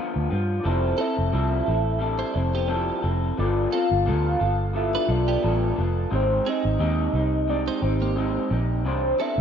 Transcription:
0.00 0.30 G2 medium
0.00 0.30 D3 medium
0.00 0.31 F3 medium
0.00 0.30 B3 medium
0.00 0.29 F4 medium
0.16 0.28 D2 medium
0.30 0.59 G2 medium
0.30 0.62 F3 medium
0.30 0.65 B3 medium
0.30 0.64 F4 medium
0.59 0.69 D5 medium
0.63 0.92 F1 loud
0.63 0.98 F3 medium
0.63 0.98 G3 medium
0.63 0.99 C4 medium
0.63 0.98 E4 medium
0.63 0.97 A4 medium
0.68 1.02 C5 loud
0.98 1.17 C4 medium
0.98 1.32 C4 soft
0.98 1.32 E4 medium
0.98 1.16 A4 medium
0.98 1.33 A4 medium
0.98 1.96 E5 loud
1.18 1.30 F1 medium
1.32 1.60 C2 loud
1.32 1.67 F3 medium
1.32 1.67 G3 medium
1.32 1.67 C4 medium
1.32 1.66 E4 medium
1.32 1.65 A4 medium
1.66 2.22 A1 medium
1.66 1.99 C4 soft
1.66 1.99 E4 soft
1.66 2.00 A4 medium
1.96 2.34 G3 medium
1.96 2.06 E5 medium
2.00 2.34 C4 medium
2.00 2.33 E4 medium
2.00 2.32 A4 medium
2.04 2.38 D5 loud
2.19 2.35 E4 medium
2.19 2.34 C5 medium
2.33 2.90 F1 medium
2.33 2.67 C4 soft
2.33 2.67 E4 medium
2.33 2.68 A4 medium
2.33 3.05 C5 medium
2.55 2.69 B3 medium
2.55 2.69 G4 medium
2.67 3.03 F3 medium
2.67 3.03 G3 medium
2.67 3.03 C4 medium
2.67 3.02 E4 medium
2.67 3.01 A4 medium
3.02 3.31 F1 loud
3.02 3.38 C4 soft
3.02 3.38 E4 medium
3.02 3.37 A4 medium
3.37 3.66 G1 loud
3.37 3.72 G3 medium
3.37 3.72 B3 medium
3.37 3.71 F4 medium
3.37 3.70 A4 medium
3.37 3.71 D5 loud
3.71 4.05 B3 soft
3.71 3.91 C4 medium
3.71 4.05 F4 medium
3.71 4.06 A4 medium
3.71 3.90 A4 medium
3.71 4.77 F5 loud
3.91 4.09 G1 loud
4.05 4.34 D2 medium
4.05 4.40 G3 medium
4.05 4.40 B3 medium
4.05 4.39 F4 medium
4.05 4.38 A4 medium
4.39 4.96 G1 medium
4.39 4.73 B3 soft
4.39 4.74 F4 medium
4.39 4.74 A4 medium
4.73 5.08 G3 medium
4.73 5.09 B3 medium
4.73 5.09 F4 medium
4.73 5.07 A4 medium
4.73 5.13 E5 loud
4.95 5.09 D4 medium
4.95 5.09 B4 medium
5.08 5.36 B1 medium
5.08 5.42 B3 soft
5.08 5.42 F4 medium
5.08 5.42 A4 medium
5.08 5.78 D5 loud
5.28 5.43 B3 medium
5.28 5.42 G4 medium
5.42 5.71 A1 loud
5.42 5.77 G3 medium
5.42 5.77 B3 medium
5.42 5.77 F4 medium
5.42 5.75 A4 medium
5.76 6.05 F1 medium
5.76 6.11 B3 soft
5.76 6.11 F4 medium
5.76 6.11 A4 medium
6.11 6.39 G#1 loud
6.11 6.45 G#3 medium
6.11 6.46 C4 medium
6.11 6.46 D#4 medium
6.11 6.44 G4 loud
6.15 6.50 C5 loud
6.45 6.79 C4 soft
6.45 6.65 C4 medium
6.45 6.79 D#4 medium
6.45 6.79 G4 medium
6.45 6.64 G#4 medium
6.45 7.49 D#5 loud
6.65 6.77 G#1 medium
6.79 7.07 D#2 loud
6.79 7.14 G#3 medium
6.79 7.14 C4 medium
6.79 7.14 D#4 medium
6.79 7.13 G4 medium
7.13 7.68 C2 medium
7.13 7.48 C4 soft
7.13 7.48 D#4 soft
7.13 7.48 G4 medium
7.48 7.82 G#3 medium
7.48 7.83 C4 medium
7.48 7.82 D#4 medium
7.48 7.81 G4 medium
7.48 7.84 D5 loud
7.68 7.82 D#4 medium
7.68 7.82 C5 medium
7.82 8.37 G#1 medium
7.82 8.16 C4 soft
7.82 8.16 D#4 medium
7.82 8.16 G4 medium
7.82 8.51 C5 medium
8.02 8.16 A#3 medium
8.02 8.16 G4 medium
8.16 8.51 G#3 medium
8.16 8.51 C4 medium
8.16 8.51 D#4 medium
8.16 8.49 G4 medium
8.51 8.85 A#1 medium
8.51 8.86 C4 soft
8.51 8.86 D#4 medium
8.51 8.85 G4 medium
8.85 9.12 C2 loud
8.85 9.19 C3 medium
8.85 9.19 E3 medium
8.85 9.19 D4 medium
8.85 9.18 G4 medium
8.85 9.22 C5 loud
9.19 9.40 B3 soft
9.19 9.38 C4 medium
9.19 9.40 D4 medium
9.19 9.40 G4 medium
9.19 9.37 A4 medium
9.19 9.40 E5 loud

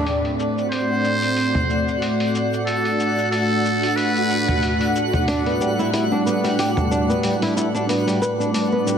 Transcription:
0.00 5.27 A2 medium
0.00 8.97 A3 medium
0.00 1.12 D4 medium
0.00 6.33 D5 medium
0.06 8.97 F#4 medium
0.06 8.97 F#5 medium
0.06 open hi-hat medium
0.06 cabasa soft
0.19 2.67 C4 medium
0.25 open hi-hat soft
0.39 cabasa medium
0.58 cabasa soft
0.71 1.98 C5 loud
0.71 open hi-hat medium
0.71 cabasa soft
1.04 cabasa medium
1.22 open hi-hat soft
1.22 cabasa soft
1.37 open hi-hat medium
1.37 cabasa soft
1.55 mid tom medium
1.55 cabasa soft
1.70 cabasa medium
1.88 cabasa soft
2.02 open hi-hat medium
2.02 cabasa soft
2.20 open hi-hat soft
2.35 cabasa medium
2.53 cabasa soft
2.66 3.28 A4 medium
2.66 open hi-hat soft
2.66 cabasa soft
2.82 8.97 D4 medium
2.82 7.89 F#5 medium
2.82 open hi-hat soft
3.00 cabasa medium
3.19 cabasa soft
3.32 3.97 A4 medium
3.32 open hi-hat medium
3.32 cabasa soft
3.66 cabasa medium
3.83 open hi-hat soft
3.83 cabasa soft
3.96 4.95 B4 loud
3.96 open hi-hat medium
3.96 cabasa soft
4.16 cabasa soft
4.30 cabasa medium
4.48 mid tom medium
4.48 cabasa soft
4.63 open hi-hat medium
4.63 cabasa soft
4.81 open hi-hat soft
4.96 cabasa medium
5.13 mid tom medium
5.13 cabasa soft
5.28 8.97 A2 medium
5.28 5.45 D4 medium
5.28 open hi-hat medium
5.28 cabasa soft
5.46 8.82 G3 medium
5.46 5.59 B3 medium
5.46 open hi-hat soft
5.61 5.71 G3 medium
5.61 cabasa medium
5.79 5.92 E4 medium
5.79 cabasa soft
5.93 6.04 E4 medium
5.93 open hi-hat medium
5.93 cabasa soft
6.12 6.25 D4 medium
6.26 6.43 B3 medium
6.26 cabasa medium
6.44 6.57 G3 medium
6.44 open hi-hat soft
6.44 cabasa soft
6.59 6.69 G4 medium
6.59 open hi-hat medium
6.59 cabasa soft
6.77 6.90 D4 medium
6.77 mid tom medium
6.77 cabasa soft
6.91 7.09 D4 medium
6.91 cabasa medium
7.10 7.22 B3 medium
7.10 cabasa soft
7.23 7.34 G3 medium
7.23 open hi-hat medium
7.23 cabasa soft
7.42 7.55 E4 medium
7.42 open hi-hat soft
7.57 7.67 E4 medium
7.57 cabasa medium
7.75 7.88 D4 medium
7.75 cabasa soft
7.89 8.06 B3 medium
7.89 open hi-hat medium
7.89 cabasa soft
8.07 8.20 G3 medium
8.07 open hi-hat soft
8.07 cabasa soft
8.22 8.32 B4 medium
8.22 cabasa medium
8.29 8.97 D5 medium
8.40 8.53 D4 medium
8.40 cabasa soft
8.54 8.71 D4 medium
8.54 open hi-hat medium
8.54 cabasa soft
8.72 8.85 B3 medium
8.86 8.97 G3 medium
8.86 cabasa medium

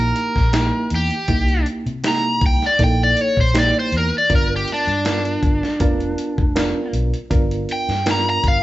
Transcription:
0.00 0.11 A#1 medium
0.00 0.39 A#3 medium
0.00 0.39 D#4 medium
0.00 0.39 E4 medium
0.00 0.39 G4 medium
0.00 0.90 A#4 medium
0.16 closed hi-hat medium
0.36 0.69 A#1 medium
0.36 kick medium
0.36 snare soft
0.53 1.14 A#3 medium
0.53 1.15 D#4 medium
0.53 1.14 E4 medium
0.53 1.14 G4 medium
0.53 snare loud
0.53 closed hi-hat medium
0.90 1.09 E2 medium
0.90 closed hi-hat medium
0.95 1.66 G4 medium
1.11 closed hi-hat soft
1.28 1.62 C2 medium
1.28 1.89 A#3 medium
1.28 1.90 D#4 medium
1.28 1.90 E4 medium
1.28 1.90 G4 medium
1.28 kick loud
1.28 closed hi-hat medium
1.48 closed hi-hat soft
1.66 closed hi-hat medium
1.86 2.35 C3 medium
1.86 closed hi-hat soft
2.04 2.65 A#3 medium
2.04 2.65 D#4 medium
2.04 2.65 E4 medium
2.04 2.65 G4 medium
2.04 snare loud
2.04 closed hi-hat medium
2.08 2.42 A#5 medium
2.41 2.59 C2 medium
2.41 kick medium
2.41 closed hi-hat medium
2.46 2.63 G5 medium
2.62 snare soft
2.66 2.81 D5 medium
2.79 3.12 A#1 medium
2.79 3.40 A#3 medium
2.79 3.40 D#4 medium
2.79 3.40 E4 medium
2.79 3.40 A4 medium
2.79 kick medium
2.79 closed hi-hat medium
2.84 3.01 G5 medium
3.03 3.21 D5 medium
3.17 closed hi-hat medium
3.21 3.38 C#5 medium
3.37 3.70 A#1 medium
3.37 3.56 C5 medium
3.37 kick medium
3.54 4.15 A#3 medium
3.54 4.15 D#4 medium
3.54 4.15 E4 medium
3.54 4.16 G4 medium
3.54 snare loud
3.54 closed hi-hat medium
3.59 3.76 D5 medium
3.79 3.94 C5 medium
3.92 4.10 E2 medium
3.92 closed hi-hat medium
3.97 4.14 A#4 medium
4.18 4.32 D5 medium
4.30 4.63 G1 medium
4.30 4.91 B3 medium
4.30 4.91 D4 medium
4.30 4.91 F4 medium
4.30 4.91 A#4 medium
4.30 kick loud
4.30 closed hi-hat medium
4.35 4.52 A#4 medium
4.56 4.70 G4 medium
4.68 closed hi-hat soft
4.73 6.92 D4 medium
4.87 5.36 G2 medium
4.87 closed hi-hat soft
5.05 5.66 B3 medium
5.05 5.66 D4 medium
5.05 5.66 F4 medium
5.05 5.66 A#4 medium
5.05 snare loud
5.05 closed hi-hat medium
5.25 closed hi-hat soft
5.43 5.60 G1 medium
5.43 kick medium
5.43 closed hi-hat medium
5.63 snare soft
5.80 6.13 F1 medium
5.80 6.42 B3 medium
5.80 6.42 D4 medium
5.80 6.41 F4 medium
5.80 6.42 A#4 loud
5.80 kick medium
5.80 closed hi-hat medium
6.00 closed hi-hat soft
6.18 closed hi-hat medium
6.38 6.71 F1 medium
6.38 kick medium
6.56 7.17 B3 medium
6.56 7.17 D4 medium
6.56 7.17 F4 medium
6.56 7.17 A#4 loud
6.56 snare loud
6.56 closed hi-hat medium
6.93 7.11 B1 medium
6.93 closed hi-hat medium
7.14 closed hi-hat soft
7.30 7.64 G1 medium
7.30 7.92 B3 medium
7.30 7.92 D4 medium
7.30 7.92 F4 medium
7.30 7.92 A#4 medium
7.30 kick loud
7.30 closed hi-hat medium
7.51 closed hi-hat soft
7.69 8.07 G5 loud
7.69 closed hi-hat medium
7.89 8.37 G2 medium
7.89 snare soft
7.89 closed hi-hat soft
8.06 8.62 B3 medium
8.06 8.62 D4 medium
8.06 8.62 F4 medium
8.06 8.62 A#4 medium
8.06 snare loud
8.06 closed hi-hat medium
8.11 8.28 A#5 medium
8.30 8.45 A#5 medium
8.44 8.62 G1 medium
8.44 kick medium
8.44 closed hi-hat medium
8.48 8.62 F5 medium

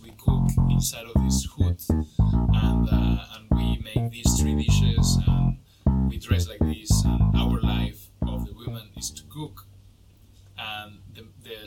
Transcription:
0.27 0.48 F1 loud
0.57 0.78 F1 loud
1.15 1.36 C2 medium
1.45 muted slap bass stroke soft
1.60 1.70 F2 medium
1.89 1.99 D#2 medium
2.19 2.29 G#1 medium
2.33 2.44 A#1 loud
2.48 2.58 G#1 medium
2.62 2.83 A#1 loud
2.92 3.12 A#1 loud
3.51 3.72 A#1 medium
3.80 muted slap bass stroke soft
3.96 4.05 A#2 loud
4.25 4.35 A#1 medium
4.39 4.60 D2 medium
4.68 4.89 G1 loud
4.97 5.18 F1 loud
5.27 5.48 F1 medium
5.86 6.07 C2 medium
6.16 muted slap bass stroke soft
6.31 6.41 F2 medium
6.61 6.70 D#2 medium
6.90 7.00 G#1 medium
7.04 7.15 A#1 medium
7.20 7.29 G#1 medium
7.33 7.54 A#1 loud
7.63 7.84 A#1 loud
8.22 8.42 A#1 medium
8.51 muted slap bass stroke soft
8.67 8.76 A#2 medium
8.96 9.06 A#1 medium
9.10 9.30 D2 medium
9.39 9.60 G#1 medium

